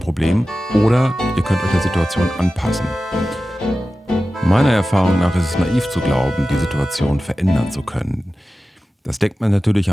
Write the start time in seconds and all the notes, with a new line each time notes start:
0.22 E1 E3 G3 A3 C4 E4 G4
0.47 F#4 A4 D5
0.69 A1 D3 A3 C4 D4 F#4
0.96 D5 F#5
1.18 A1 D3 A3 C4 D4 F#4 F#5 A5
1.42 F1 C5 D5 A5
1.66 G1 C3 G3 C4 D4 G4
1.92 E5 G5
2.15 D2 C3 G3 C4 D4 G4 D5 G5
2.40 E5 G5
2.62 A1 E3 A3 C4 E4 A4 C5 E5
2.67 C5
3.11 E1 E3 A3 C4 E4 A4
3.26 B4
3.36 A1
3.49 C5
3.59 B1 B2 D#3 A3 B3 D#4 F#4 A4 C#5
3.73 D#5
4.08 F#1 B2 D#3 A3 B3 D#4 F#4 A4
4.34 E4 A4 C5
4.56 E2 E3 A3 C4 E4 A4
4.82 C5 E5
4.94 D5 F5
5.04 E2 B2 D3 G#3 B3 D4 E4 G#4 B4 E5
5.08 B4
5.28 G1
5.52 A1 E3 G3 A3 C4 E4 G4 A4
5.75 B4
6.00 E1 E3 G3 A3 C4 E4 G4 C5
6.49 A1 E3 G3 A3 C4 E4 G4 E5
6.98 E2 B2 D3 G#3 B3 D4 E4
7.46 A1 A2 E3 G3 A3 C4 E4 G4 E5 A5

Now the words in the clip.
Problemen, oder ihr könnt euch der Situation anpassen. Meiner Erfahrung nach ist es naiv zu glauben, die Situation verändern zu können. Das denkt man natürlich